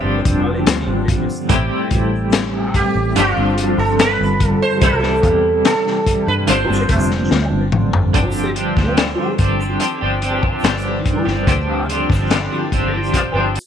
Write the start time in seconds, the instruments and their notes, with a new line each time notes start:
Already playing: clean electric guitar G2 D3 F3 C4 D4 G4, sitar C5
0.03 fingered electric bass G1
0.25 fingered electric bass F1, kick, closed hi-hat
0.66 fingered electric bass D2, snare, closed hi-hat
0.87 fingered electric bass G#1
1.08 kick, closed hi-hat
1.49 fingered electric bass A1, clean electric guitar A2 G3 C4 E4 G4, kick, closed hi-hat
1.91 fingered electric bass A1, kick, closed hi-hat
2.32 snare, closed hi-hat
2.74 sitar G4, kick, closed hi-hat
2.95 fingered electric bass A1
3.16 fingered electric bass G1, clean electric guitar G2 D3 F3 C4 D4 G4, sitar F4, closed hi-hat
3.37 fingered electric bass G1
3.58 closed hi-hat
3.78 fingered electric bass G1, sitar A4
3.99 sitar B4, snare, closed hi-hat
4.20 fingered electric bass G1
4.40 kick, closed hi-hat
4.49 sitar A4
4.62 sitar C5
4.81 fingered electric bass C2, clean electric guitar C3 E3 G3 E4 A4, sitar A4, kick, closed hi-hat
5.03 snare
5.23 fingered electric bass E2, kick, closed hi-hat
5.65 sitar A4, snare, closed hi-hat
5.87 snare
6.06 kick, closed hi-hat
6.27 fingered electric bass G2, sitar B4
6.47 fingered electric bass G1, clean electric guitar G2 D3 F3 C4 D4 G4, sitar C5, closed hi-hat
6.69 fingered electric bass G1
6.89 fingered electric bass F1, kick, closed hi-hat
7.11 snare
7.31 fingered electric bass D2, snare
7.52 fingered electric bass G1
7.72 fingered electric bass A1, mid tom
7.93 fingered electric bass G1, floor tom
8.13 fingered electric bass G1, clean electric guitar G2 D3 F3 C4 D4 G4, kick, closed hi-hat
8.54 clean electric guitar F3 C4 D4 G4, closed hi-hat
8.76 fingered electric bass D2, clean electric guitar F3 C4 D4 G4, kick, snare
8.97 clean electric guitar G2 D3 F3 C4 D4 G4, snare, closed hi-hat
9.38 fingered electric bass G1, clean electric guitar F3 C4 D4 G4, kick, closed hi-hat
9.59 clean electric guitar F3 C4 D4 G4
9.80 clean electric guitar F3 C4 D4 G4, closed hi-hat
10.01 fingered electric bass G1, clean electric guitar F3 C4 D4 G4
10.22 clean electric guitar F3 C4 D4 G4, closed hi-hat
10.42 clean electric guitar F3 C4 D4 G4, kick
10.63 fingered electric bass G1, clean electric guitar G2 D3 F3 C4 D4 G4, snare, closed hi-hat
11.05 kick, closed hi-hat
11.25 fingered electric bass G1, clean electric guitar F3 C4 D4 G4, snare
11.47 fingered electric bass D2, clean electric guitar G2 D3 F3 C4 D4 G4, kick, closed hi-hat
11.89 clean electric guitar F3 C4 D4 G4, closed hi-hat
12.09 fingered electric bass G1, clean electric guitar F3 C4 D4 G4, kick, snare
12.30 clean electric guitar G2 D3 F3 C4 D4 G4, snare, closed hi-hat
12.72 fingered electric bass G1, clean electric guitar F3 C4 D4 G4, kick, closed hi-hat
12.93 clean electric guitar F3 C4 D4 G4
13.14 clean electric guitar F3 C4 D4 G4, kick, closed hi-hat
13.34 fingered electric bass G1, clean electric guitar F3 C4 D4 G4
13.54 clean electric guitar F3 C4, closed hi-hat